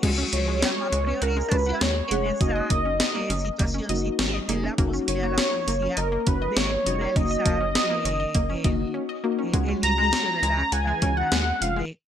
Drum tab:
CC |x-------|--------|--------|--------|
HH |xxxxxxxx|xxxxxxxx|xxxxxxxx|xxxxxx--|
SD |--o---o-|--o---o-|--o---o-|--o-----|
BD |o----o--|oo--o---|o----o--|oo--oo--|

CC |--------|
HH |xxxxxxxx|
SD |--o---o-|
BD |o----o--|